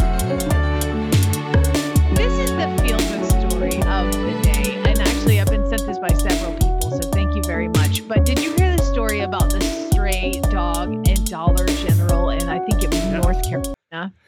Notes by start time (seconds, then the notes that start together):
Already playing: F#3 A3 C#4 F#4 A4 C#5 E5
0.00 E1 F#4 F#5
0.19 C#3, closed hi-hat
0.30 C#4 C#5
0.35 E1
0.40 closed hi-hat
0.46 D3 D4
0.50 D2 D3 D4 F#4 A4 D5, closed hi-hat
0.55 A4
0.81 closed hi-hat
0.92 A3 A4
1.12 F#2, snare, closed hi-hat
1.23 closed hi-hat
1.33 closed hi-hat
1.54 D2 C#4 C#5, cross-stick
1.64 closed hi-hat
1.75 D4 D5, snare
1.95 D2, closed hi-hat
2.12 F#3 F#4
2.16 F#1 A3 C#4 A4 C#5, closed hi-hat
2.47 F#2, closed hi-hat
2.58 F#4 F#5
2.78 F#1 D4 D5, closed hi-hat
2.88 closed hi-hat
2.99 E4 E5, snare
3.18 F#3 F#4 A4
3.22 C#5
3.29 F#1 F#4 F#5, closed hi-hat
3.50 closed hi-hat
3.61 C#4 C#5
3.71 F#2, closed hi-hat
3.77 G3 G4
3.81 G1 G3 D4 A4 B4 D5, closed hi-hat
3.86 B4
4.12 closed hi-hat
4.23 B2 A3 A4
4.44 G1, closed hi-hat
4.54 closed hi-hat
4.64 closed hi-hat
4.85 G1 C#4 C#5, cross-stick
4.95 closed hi-hat
5.06 B1 D4 D5, snare
5.16 G1
5.26 G2, open hi-hat
5.47 F#1 C#4 C#5, closed hi-hat
5.78 closed hi-hat
5.88 F#4 F#5
6.09 F#1 D4 D5, closed hi-hat
6.19 closed hi-hat
6.30 E4 E5, snare
6.61 E1 F#4 F#5, closed hi-hat
6.81 C#3, closed hi-hat
6.92 C#4 C#5
6.97 E1
7.02 closed hi-hat
7.12 D2 D4 D5, closed hi-hat
7.43 closed hi-hat
7.54 A3 A4
7.75 F#2, snare, closed hi-hat
7.85 closed hi-hat
7.95 closed hi-hat
8.16 D2 C#4 C#5
8.26 closed hi-hat
8.37 D4 D5, snare
8.57 D2, closed hi-hat
8.78 F#1 C#4 C#5, closed hi-hat
9.09 F#2, closed hi-hat
9.19 F#4 F#5
9.40 F#1 D4 D5, closed hi-hat
9.50 closed hi-hat
9.60 E4 E5, snare
9.91 F#1 F#4 F#5, closed hi-hat
10.12 closed hi-hat
10.23 C#4 C#5
10.33 F#2, closed hi-hat
10.43 G1 D4 D5, closed hi-hat
10.74 closed hi-hat
10.85 B2 A3 A4
11.06 G1, closed hi-hat
11.16 closed hi-hat
11.26 closed hi-hat
11.47 G1 C#4 C#5
11.57 closed hi-hat
11.68 B1 D4, snare
11.78 G1
11.88 G2, open hi-hat
12.09 F#1 C#4 C#5, closed hi-hat
12.40 closed hi-hat
12.50 F#4 F#5
12.71 F#1 D4 D5, closed hi-hat
12.81 closed hi-hat
12.92 E4 E5, snare
13.23 E1 F#4 F#5, closed hi-hat
13.43 C#3, closed hi-hat
13.54 C#4 C#5
13.59 E1
13.64 closed hi-hat